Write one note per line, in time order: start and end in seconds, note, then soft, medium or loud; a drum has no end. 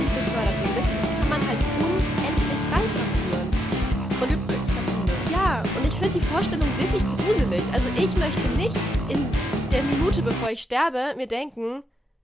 0.07 0.25 C#2 loud
0.07 0.46 A2 loud
0.07 0.46 E3 loud
0.07 0.48 A3 loud
0.07 0.61 E4 medium
0.07 0.64 E5 loud
0.07 kick loud
0.07 crash loud
0.27 0.44 C#2 medium
0.27 snare loud
0.46 0.63 C#2 medium
0.46 0.65 A2 medium
0.46 0.66 E3 medium
0.46 0.67 A3 loud
0.46 kick loud
0.46 ride medium
0.65 0.82 C#2 medium
0.65 0.83 A2 medium
0.65 0.84 E3 medium
0.65 0.86 A3 medium
0.65 0.74 G4 medium
0.65 0.77 G5 loud
0.65 snare loud
0.77 0.85 F#4 medium
0.77 0.86 F#5 medium
0.84 1.01 C#2 loud
0.84 1.21 A2 loud
0.84 1.22 E3 loud
0.84 1.23 A3 loud
0.84 1.21 E4 medium
0.84 1.24 E5 loud
0.84 kick loud
0.84 ride medium
1.03 1.20 C#2 medium
1.03 snare loud
1.23 1.40 C#2 loud
1.23 1.41 A2 medium
1.23 1.42 E3 medium
1.23 1.42 A3 medium
1.23 1.51 C#4 medium
1.23 1.52 C#5 medium
1.23 kick loud
1.23 ride medium
1.41 1.58 C#2 medium
1.41 1.60 A2 medium
1.41 1.60 E3 medium
1.41 1.61 A3 loud
1.41 snare loud
1.52 1.61 C#4 medium
1.52 1.61 C#5 medium
1.61 1.78 D1 loud
1.61 1.98 D2 loud
1.61 1.99 A2 medium
1.61 2.00 D3 loud
1.61 2.73 D4 medium
1.61 2.72 D5 medium
1.61 kick loud
1.61 ride medium
1.79 1.97 D1 medium
1.79 snare loud
1.99 2.16 D1 medium
1.99 2.17 D2 medium
1.99 2.17 A2 medium
1.99 2.18 D3 loud
1.99 kick loud
1.99 ride medium
2.18 2.35 D1 medium
2.18 2.36 D2 medium
2.18 2.37 A2 medium
2.18 2.37 D3 medium
2.18 snare loud
2.37 2.55 D1 medium
2.37 2.75 D2 medium
2.37 2.75 A2 loud
2.37 2.75 D3 medium
2.37 kick loud
2.37 snare medium
2.58 2.75 D1 medium
2.76 2.93 D1 medium
2.76 2.93 D2 medium
2.76 2.94 A2 medium
2.76 2.95 D3 medium
2.76 kick loud
2.76 snare loud
2.94 3.13 D1 medium
2.94 3.13 D2 medium
2.94 3.13 A2 medium
2.94 3.14 D3 medium
2.94 snare loud
3.14 3.27 D1 medium
3.14 3.32 D2 medium
3.14 3.32 A2 medium
3.14 3.33 D3 medium
3.14 kick medium
3.14 open hi-hat medium
3.33 3.46 D1 medium
3.33 3.51 D2 medium
3.33 3.51 A2 medium
3.33 snare loud
3.52 3.65 D1 medium
3.52 3.71 D2 medium
3.52 3.71 A2 medium
3.52 3.71 D3 medium
3.52 kick loud
3.52 open hi-hat medium
3.72 3.85 C2 medium
3.72 3.90 C3 medium
3.72 3.90 G3 medium
3.72 3.91 C4 medium
3.72 snare loud
3.82 kick medium
3.91 4.04 C2 medium
3.91 4.08 C3 medium
3.91 4.09 G3 medium
3.91 kick medium
3.91 open hi-hat medium
4.10 4.24 C2 medium
4.10 4.28 C3 medium
4.10 4.29 G3 medium
4.10 4.29 C4 medium
4.10 snare medium
4.29 4.43 C2 medium
4.29 4.47 C3 medium
4.29 4.48 G3 medium
4.29 kick loud
4.29 open hi-hat medium
4.49 4.62 C2 medium
4.49 4.67 C3 medium
4.49 4.67 G3 medium
4.49 snare medium
4.68 4.81 B1 medium
4.68 4.86 B2 medium
4.68 4.87 F#3 medium
4.68 4.87 B3 medium
4.68 kick loud
4.68 open hi-hat medium
4.88 5.01 B1 medium
4.88 5.06 B2 medium
4.88 5.06 F#3 medium
4.88 snare loud
5.07 5.27 D1 medium
5.07 5.26 B2 medium
5.07 5.26 F#3 medium
5.07 5.26 B3 medium
5.07 kick loud
5.07 open hi-hat medium
5.26 5.39 A1 medium
5.26 5.45 A2 medium
5.26 5.45 E3 medium
5.26 5.45 A3 medium
5.26 snare medium
5.36 kick medium
5.45 5.58 A1 medium
5.45 5.63 A2 medium
5.45 5.64 E3 medium
5.45 kick medium
5.45 open hi-hat medium
5.65 5.77 A1 medium
5.65 5.83 A2 medium
5.65 5.83 E3 medium
5.65 5.84 A3 medium
5.65 snare loud
5.83 5.97 A1 medium
5.83 6.02 A2 medium
5.83 6.02 E3 medium
5.83 kick loud
5.83 open hi-hat soft
6.02 6.15 E1 medium
6.02 6.21 A2 medium
6.02 6.21 E3 medium
6.02 snare medium
6.22 6.35 D1 medium
6.22 6.41 D2 medium
6.22 6.41 A2 medium
6.22 6.41 D3 medium
6.22 kick loud
6.22 open hi-hat medium
6.41 6.54 D1 medium
6.41 6.60 D2 medium
6.41 6.60 A2 medium
6.41 snare loud
6.62 6.74 B1 medium
6.62 6.80 D2 medium
6.62 6.80 A2 medium
6.62 6.81 D3 medium
6.62 kick loud
6.62 open hi-hat medium
6.80 6.92 C2 medium
6.80 6.99 C3 medium
6.80 6.99 G3 medium
6.80 7.00 C4 medium
6.80 snare medium
6.91 kick medium
7.00 7.13 C2 medium
7.00 7.18 C3 medium
7.00 7.18 G3 medium
7.00 kick medium
7.00 open hi-hat medium
7.18 7.31 C2 medium
7.18 7.38 C3 medium
7.18 7.39 G3 medium
7.18 7.39 C4 loud
7.18 snare loud
7.38 7.51 C2 medium
7.38 7.57 C3 medium
7.38 7.57 G3 medium
7.38 kick loud
7.38 open hi-hat medium
7.57 7.70 C2 medium
7.57 7.76 C3 medium
7.57 7.76 G3 medium
7.57 snare medium
7.77 7.90 B1 medium
7.77 7.96 B2 medium
7.77 7.96 F#3 medium
7.77 7.96 B3 medium
7.77 kick loud
7.77 open hi-hat medium
7.96 8.09 B1 medium
7.96 8.15 B2 medium
7.96 8.15 F#3 medium
7.96 snare loud
8.17 8.29 B1 medium
8.17 8.35 B2 medium
8.17 8.35 F#3 medium
8.17 8.35 B3 medium
8.17 kick loud
8.17 open hi-hat medium
8.35 8.48 A1 medium
8.35 8.54 A2 medium
8.35 8.54 E3 medium
8.35 8.55 A3 medium
8.35 snare loud
8.46 kick medium
8.55 8.68 A1 medium
8.55 8.73 A2 medium
8.55 8.73 E3 medium
8.55 kick medium
8.55 open hi-hat medium
8.75 8.87 A1 medium
8.75 8.92 A2 medium
8.75 8.92 E3 medium
8.75 8.94 A3 medium
8.75 snare loud
8.93 9.07 A1 medium
8.93 9.11 A2 medium
8.93 9.11 E3 medium
8.93 kick loud
8.93 open hi-hat soft
9.14 9.27 E1 medium
9.14 9.31 A2 medium
9.14 9.31 E3 medium
9.14 snare medium
9.33 9.46 D1 medium
9.33 9.51 D2 medium
9.33 9.51 A2 medium
9.33 9.52 D3 medium
9.33 kick loud
9.33 open hi-hat medium
9.52 9.65 D1 medium
9.52 9.70 D2 medium
9.52 9.70 A2 medium
9.52 snare loud
9.71 9.85 D1 medium
9.71 9.89 D2 medium
9.71 9.90 A2 medium
9.71 9.90 D3 medium
9.71 kick loud
9.71 open hi-hat medium
9.90 10.04 C2 medium
9.90 10.08 C3 medium
9.90 10.09 G3 medium
9.90 10.09 C4 medium
9.90 snare loud
10.01 kick medium
10.10 10.24 C2 medium
10.10 10.28 C3 medium
10.10 10.28 G3 medium
10.10 kick medium
10.10 open hi-hat medium
10.30 10.43 C2 medium
10.30 10.47 C3 medium
10.30 10.47 G3 medium
10.30 10.47 C4 medium
10.30 snare loud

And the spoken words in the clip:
ich befördert wurde, wisst ihr, das kann man halt unendlich weiterführen. Es Und- gibt echt kein Ende. Ja, und ich finde die Vorstellung wirklich gruselig. Also ich möchte nicht in der Minute, bevor ich sterbe, mir denken,